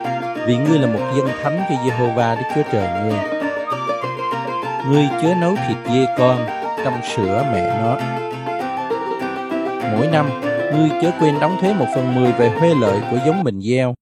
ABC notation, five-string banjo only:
X:1
M:4/4
L:1/16
Q:"Swing" 1/4=197
K:Fmix
V:1 name="Five-string banjo"
F2 F2 E4 D2 D2 C4 | E4 G4 A2 G2 B2 A2 | G2 G2 F4 (3E2 E2 E2 D3 z | d2 d2 c2 c2 B3/2 d/2 c2 A2 B2 |
G2 F2 A4 G2 z2 F4 | (3E2 E2 E2 G2 B2 A2 G2 B2 F2- | F12 z2 F2 | [K:Cmix] G4 (3B2 B2 B2 G2 G2 E2 G2 |
F2 D2 C2 C2 D2 E2 F2 F2 | G2 A2 B4 G2 G2 E2 G2 | F2 A2 B2 c2 B2 G2 F2 G2 |]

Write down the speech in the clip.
vì ngươi là một dân thánh cho Jehovah Đức Chúa Trời ngươi. Ngươi chớ nấu thịt dê con trong sữa mẹ nó. Mỗi năm, ngươi chớ quên đóng thuế một phần mười về huê lợi của giống mình gieo